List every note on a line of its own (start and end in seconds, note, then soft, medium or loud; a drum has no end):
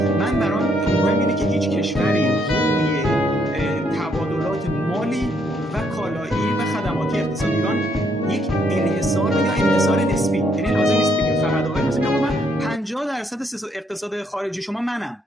0.00 0.23 G2 loud
0.00 0.86 E3 medium
0.00 1.91 C#4 medium
0.00 0.28 D#4 medium
0.00 0.59 G4 medium
0.04 0.14 A#3 medium
0.04 0.14 C#4 medium
0.04 0.14 D#4 medium
0.04 snare soft
0.18 snare soft
0.32 0.77 G2 medium
0.32 0.44 E4 medium
0.32 concert bass drum medium
0.59 0.69 A#3 medium
0.59 0.69 C#4 medium
0.59 0.69 D#4 medium
0.59 1.92 D#4 loud
0.59 0.85 A#4 medium
0.59 snare medium
0.86 1.32 G2 medium
0.86 1.94 D#3 medium
0.86 1.37 A#4 loud
0.86 concert bass drum medium
0.86 snare medium
1.13 1.23 A#3 medium
1.13 1.23 C#4 medium
1.13 1.23 D#4 medium
1.28 snare soft
1.41 1.86 G2 medium
1.41 concert bass drum medium
1.41 snare medium
1.67 1.77 A#3 medium
1.67 1.77 C#4 medium
1.67 1.77 D#4 medium
1.82 snare medium
1.95 2.41 G#2 medium
1.95 2.46 D#3 medium
1.95 2.46 B3 medium
1.95 2.21 B3 medium
1.95 2.46 D#5 loud
1.95 concert bass drum medium
1.95 snare medium
1.95 crash soft
2.22 2.32 G#3 medium
2.22 2.32 B3 medium
2.22 2.35 C#4 medium
2.22 2.32 D#4 medium
2.22 snare soft
2.36 snare medium
2.49 2.95 D#2 medium
2.49 3.00 D#3 medium
2.49 3.00 B3 medium
2.49 3.00 D#4 medium
2.49 3.00 B4 loud
2.49 concert bass drum medium
2.76 2.86 G#3 medium
2.76 2.86 B3 medium
2.76 2.86 D#4 medium
2.76 snare medium
3.03 3.49 C#2 medium
3.03 3.95 E3 medium
3.03 3.54 C#4 medium
3.03 3.16 E4 medium
3.03 3.55 G#4 medium
3.03 concert bass drum medium
3.03 snare medium
3.30 3.40 G#3 medium
3.30 3.40 C#4 medium
3.30 3.56 D#4 medium
3.30 3.40 E4 medium
3.45 snare medium
3.58 4.04 G#1 medium
3.58 3.96 B3 medium
3.58 3.91 C#4 medium
3.58 3.84 A#4 medium
3.58 concert bass drum medium
3.58 snare medium
3.84 3.95 G#3 soft
3.84 3.94 C#4 soft
3.84 3.94 E4 medium
3.84 4.10 G#4 medium
4.00 snare soft
4.12 4.58 D#2 medium
4.12 5.72 D#3 medium
4.12 4.58 A#3 medium
4.12 5.76 A#3 medium
4.12 5.72 G4 medium
4.12 concert bass drum medium
4.12 snare medium
4.39 4.49 D#3 soft
4.39 4.49 A#3 soft
4.39 4.49 D#4 soft
4.39 snare soft
4.53 snare soft
4.66 5.12 A#1 medium
4.66 5.44 G3 medium
4.66 concert bass drum medium
4.94 5.04 D#3 soft
4.94 5.04 A#3 soft
4.94 5.04 D#4 soft
4.94 snare medium
5.21 5.67 D#2 medium
5.21 concert bass drum medium
5.21 snare medium
5.48 5.58 D#3 soft
5.48 5.58 A#3 soft
5.48 5.60 B3 medium
5.48 5.58 D#4 soft
5.75 6.18 A#1 medium
5.75 5.89 D#3 medium
5.75 6.26 A#3 soft
5.75 5.89 A#3 soft
5.75 6.27 C#5 medium
5.75 concert bass drum medium
5.75 snare medium
6.03 6.13 D#3 soft
6.03 6.13 A#3 soft
6.03 6.13 D#4 soft
6.29 6.76 G#2 medium
6.29 7.36 D#3 medium
6.29 6.42 B3 medium
6.29 7.36 B3 medium
6.29 7.08 B4 medium
6.29 concert bass drum medium
6.29 snare medium
6.29 crash soft
6.56 6.68 D#3 medium
6.56 6.68 B3 medium
6.56 6.69 D#4 medium
6.56 6.68 D#4 medium
6.56 snare soft
6.72 snare soft
6.84 7.31 D#2 medium
6.84 7.10 C#4 medium
6.84 concert bass drum medium
7.11 7.22 D#3 medium
7.11 7.37 B3 medium
7.11 7.22 B3 medium
7.11 7.22 D#4 medium
7.11 7.25 D#5 medium
7.11 snare medium
7.39 7.85 G#2 medium
7.39 8.49 E3 medium
7.39 8.49 A#3 medium
7.39 7.90 E4 medium
7.39 8.17 C#5 medium
7.39 concert bass drum medium
7.39 snare medium
7.67 7.76 E3 medium
7.67 7.77 A#3 medium
7.67 7.76 C#4 medium
7.81 snare soft
7.94 8.40 G#2 medium
7.94 8.24 D#4 medium
7.94 concert bass drum medium
7.94 snare medium
8.21 8.31 E3 medium
8.21 8.31 A#3 medium
8.21 8.31 C#4 medium
8.21 8.51 C#4 medium
8.21 8.34 F#4 medium
8.35 snare soft
8.49 8.94 G2 medium
8.49 10.63 D#3 medium
8.49 10.63 C#4 medium
8.49 8.75 D#4 medium
8.49 9.27 G4 medium
8.49 concert bass drum medium
8.49 snare medium
8.76 8.85 D#3 medium
8.76 8.85 A#3 medium
8.76 8.86 C#4 medium
8.76 8.88 E4 medium
8.76 snare medium
8.90 snare medium
9.03 9.48 G2 medium
9.03 9.53 D#4 medium
9.03 concert bass drum medium
9.30 9.40 D#3 medium
9.30 9.40 A#3 medium
9.30 9.40 C#4 medium
9.30 9.55 A#4 loud
9.30 snare medium
9.57 10.03 G2 loud
9.57 10.08 C#4 medium
9.57 10.08 A#4 loud
9.57 concert bass drum medium
9.57 snare medium
9.85 9.94 D#3 medium
9.85 9.94 A#3 medium
9.85 9.94 C#4 medium
9.98 snare medium
10.12 10.57 G2 medium
10.12 10.24 A#3 medium
10.12 concert bass drum medium
10.12 snare medium
10.39 10.49 D#3 medium
10.39 10.49 A#3 medium
10.39 10.49 C#4 medium
10.39 10.65 D#4 medium
10.53 snare soft
10.66 11.12 G#2 medium
10.66 11.71 D#3 medium
10.66 11.75 B3 medium
10.66 11.72 B3 medium
10.66 11.44 D#5 loud
10.66 concert bass drum medium
10.66 snare medium
10.66 crash soft
10.93 11.03 D#3 medium
10.93 11.03 B3 medium
10.93 11.03 D#4 medium
10.93 snare soft
11.07 snare soft
11.21 11.66 D#2 medium
11.21 concert bass drum medium
11.47 11.58 D#3 medium
11.47 11.58 B3 medium
11.47 11.58 D#4 medium
11.47 11.60 B4 medium
11.47 snare medium
11.74 12.21 C#2 medium
11.74 12.30 E3 medium
11.74 12.32 C#4 medium
11.74 12.76 C#4 medium
11.74 11.87 A#4 medium
11.74 concert bass drum medium
11.74 snare medium
12.02 12.12 E3 medium
12.02 12.12 C#4 medium
12.02 12.28 G#4 loud
12.16 snare soft
12.29 12.71 D#2 medium
12.29 12.69 D#3 medium
12.29 12.66 A#3 medium
12.29 12.76 G4 medium
12.29 concert bass drum medium
12.29 snare medium
12.56 12.66 D#3 soft
12.56 12.66 A#3 soft
12.56 12.66 C#4 soft
12.71 snare soft